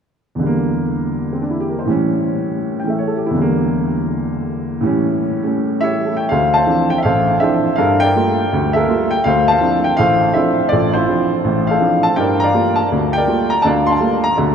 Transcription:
grand piano
0.35 E2 D3
0.43 G3 A#3
1.33 C4
1.42 D4
1.51 E4
1.60 G4
1.70 A#4
1.79 C5
1.85 A2 E3 G3
1.90 C#4
2.80 G5
2.84 E3 A3
2.90 E5
2.98 C#5
3.08 A4
3.17 G4
3.26 E4
3.31 E2 D3
3.38 G3 A#3
4.81 A2 E3 G3
4.86 C#4
5.43 G3 A3 C#4
5.81 E4 G4 C#5 E5
5.93 G4
6.06 A4
6.17 C#5 G5
6.29 D2 A4 C5 F5
6.54 C5 F5 A5
6.66 E3 F3 C4 D4
6.90 G5
6.98 E5
7.03 A1 A4 C5 F5
7.40 E3 F3 C4 D4 A4 C5 E5
7.76 G2 A4 A#4 F5
8.00 A#4 D5 G5
8.15 G3 A3 A#3 F4
8.52 D2
8.73 A4 A#4 E5
8.88 G3 A3 A#3 F4
9.11 G5
9.24 D2 A4 C5 F5
9.48 C5 F5 A5
9.61 F3 C4 D4 E4
9.84 G5
9.97 A1 A2 A4 C5 F5
10.34 F3 C4 D4 E4 A4 C5 E5
10.69 A1 F4 A4 D5
10.94 E4 F4 C5
11.09 F3 C4 D4 E4
11.44 A1 A2
11.67 A4 C5 F5
11.81 F3 C4 D4 E4
12.03 A5
12.16 G2 A#4 D5 G5
12.40 D5 F5 A#5
12.54 G3 A3 A#3 F4
12.76 A5
12.92 D2
13.13 G5
13.17 A#4 D5
13.27 G3 A3 A#3 F4
13.50 A#5
13.62 D2 D3 F5 A5
13.66 D5
13.86 F5 C6
13.91 A5
14.00 G3 A3 A#3 F4
14.24 A#5
14.37 D2 D3

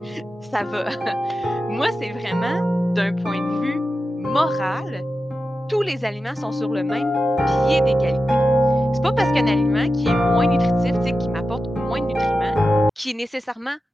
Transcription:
harp
Already playing: A#2 G#3 A#3 D4 F4 G#4 A#4 D5 A#5 D6
0.60 C4 F4
1.01 G4 G5
1.43 A#2 G#4 G#5
2.31 F3 A#4 A#5
3.25 C4 D4 D5 D6
4.24 C3 C5 C6
5.30 C4
6.36 C4 D4
6.89 G#4 F5
7.14 C5 G#5
7.37 C2 C3 A#4 G5
8.28 A#3 C5 G#5
9.17 A#3 D4 D5 A#5
10.06 A#1 A#2 F5 D6
10.94 G#3
11.75 G#3 C4
12.15 A#4 G5
12.55 G#1 G#2 C5 G#5

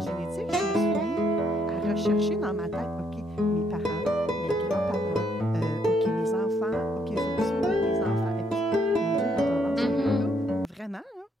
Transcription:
steel-string acoustic guitar
0.06 E2 B4
0.49 E4
0.53 G4
0.74 G#3 E4
0.95 E4
1.17 G#3
1.38 E2
1.82 G#3
2.05 G#3
2.73 E2
3.38 G#3
3.85 B4
4.05 E2 D5
4.29 B4
4.48 G#4 B4
4.71 F#2 D5
4.94 B4
5.15 G#2 B4
5.40 A2
5.62 B4
5.84 A4
6.05 A3
6.72 E2
7.16 C#4 B4
7.38 A3 A4
7.63 G4
7.82 E4
8.05 A2 E4
8.27 F4
8.51 E4
8.72 A3 G4
8.95 E4
9.14 B3 C#4
9.37 E2 C#4
9.81 A3
10.06 G#2
10.48 F#2

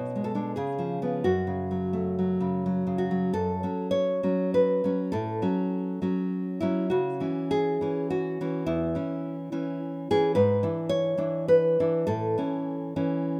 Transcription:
nylon-string guitar
Already playing: B2 C#5
0.16 G#3
0.24 A4
0.35 G#3 D4
0.56 C#3 G#4
0.79 F3
1.02 F3 B3
1.24 F#2 F#4
1.47 C#3
1.71 F#3
1.93 A3
2.19 F#3
2.40 C#3
2.66 F#3
2.87 C#3
2.98 F#4
3.11 F#3
3.33 F#2 A4
3.63 F#3 C#4
3.91 C#5
4.23 F#3 C#4
4.54 B4
4.84 F#3 C#4
5.12 A2 A4
5.42 F#3 C#4
6.02 F#3 C#4
6.60 F#3 C#4 E4
6.90 C#3 F#4
7.20 E3 C#4
7.51 G#4
7.81 E3 C#4
8.10 F#4
8.41 E3 C#4
8.66 E2 E4
8.95 E3 C#4
9.52 E3 C#4
10.11 E3 C#4 G#4
10.35 G#2 B4
10.63 E3 D4
10.89 C#5
11.18 E3 D4
11.48 B4
11.80 E3 D4
12.07 A2 A4
12.38 E3 C#4
12.96 E3 C#4

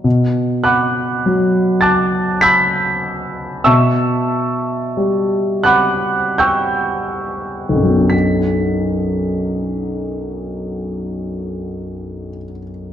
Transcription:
grand piano
0.04 B2
0.64 F#5 B5 D6 F#6
1.26 F#3
1.81 A5 D6 F#6 A6
2.41 B5 E6 G6 B6
3.64 B2 E5 A5 C#6 E6
4.97 G3
5.63 F#5 B5 D6 F#6
6.38 G5 C#6 E6 G6
7.69 B1
7.76 F#2
7.83 F#3
7.90 B3
7.97 D4
8.05 F#4
8.10 B6

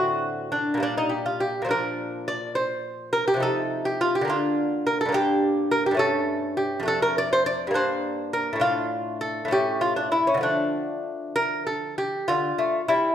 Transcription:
lute
Already playing: A2 D3 C4 F#4
0.52 D4
0.74 A#2 G3
0.80 A#3 D4
0.97 D#4
1.09 G4
1.26 F4
1.40 G4
1.62 A#2 C5
1.66 F3 D4
1.71 A#4
2.28 D5
2.55 C5
3.13 A#4
3.28 G4
3.34 C3 F3
3.40 D#4 A4
3.85 G4
4.01 F4
4.15 G4
4.21 D3 A#3
4.28 D4 F4
4.87 A#4
5.01 A4
5.05 G2 A#3
5.12 D4 G4
5.71 A#4
5.86 G4
5.91 G2 A3
5.97 C#4 A4
6.57 G4
6.80 F2 A3
6.85 D4 A4
7.02 A#4
7.18 D5
7.33 C5
7.46 D5
7.67 G2 A#3
7.74 D4 C5
8.33 A#4
8.53 A2 A3
8.60 D4 F4
9.21 A4
9.45 A2 A3
9.51 C#4 G4
9.81 F4
9.96 D4
10.12 E4
10.27 C#4
10.34 D3 F3
10.41 A3 D4
11.36 A#4
11.67 A4
11.98 G4
12.28 D3 F4
12.58 A3
12.88 G3 E4

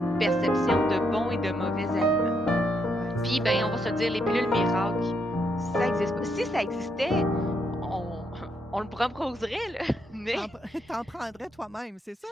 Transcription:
grand piano
Already playing: G#1 G#2 F3 C4 F4 G#4 D5
0.15 F4
0.26 C5
0.43 C4
0.48 G#4
0.69 G1 D#4 G4 A#4
1.00 A#3
1.29 G2
1.60 G3
1.89 D#4
2.01 D#5
2.19 A#3
2.47 A#1 D5
2.84 A#3
3.15 A#2
3.47 G3 C5
3.85 D#4
4.21 A#3
4.26 G#4
4.52 A#1 D4 F4 A#4
4.95 A#3
5.33 F2
5.74 G#3 G#4 A#4 D5
6.20 D4
6.67 A#3
7.10 D#1 A#1 G3 A#3 D#4 G4 D#5

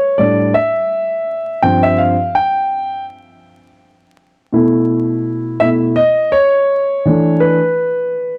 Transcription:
grand piano
Already playing: C#5
0.18 A2 G3 D4 D5
0.54 E5
1.63 G2 F3 C4 G5
1.83 E5
1.98 F5
2.35 G5
4.52 B2 A3 E4
5.60 B2 A3 E4 E5
5.96 D#5
6.32 C#5
7.05 E3 A3 D4
7.40 B4

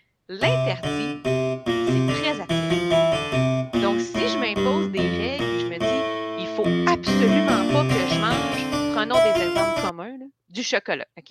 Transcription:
harpsichord
0.42 C3
0.83 D3
1.25 C3
1.67 A#2
1.87 C3
2.08 D3
2.50 E3
2.70 F3
2.91 E3
3.12 D3
3.32 C3
3.74 A#2
4.15 A2
4.56 G2
4.98 F2
5.39 A#2
5.81 A2
6.65 F2
7.07 G2 C4
7.28 A2
7.48 A#2 D4
7.69 C3
7.89 D3 C4
8.10 E3
8.31 D3 A#3
8.52 C4
8.72 D4
9.14 E4
9.35 F4
9.56 E4
9.77 D4

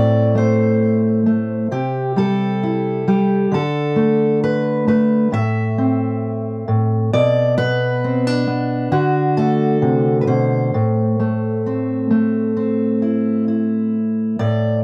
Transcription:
steel-string acoustic guitar
Already playing: A2 C4 E4 D5
0.35 A3 C5
1.26 A3
1.71 C3 G4
2.16 G3 A4
2.63 E4
3.08 G3 G4
3.52 D3 A4
3.96 A3
4.44 B4
4.87 A3 B4
5.32 A2 E5
5.78 C4
6.68 A2
7.13 B2 D5
7.58 B3 B4
8.04 C4
8.27 D4
8.47 B3
8.92 D3 F#4
9.37 A3 A4
9.82 C3
10.21 B4
10.27 B2 C5
10.74 A2
11.20 A3
11.66 C4
12.11 A3
12.57 C4
13.02 E4
13.48 E4
14.39 A2 D5

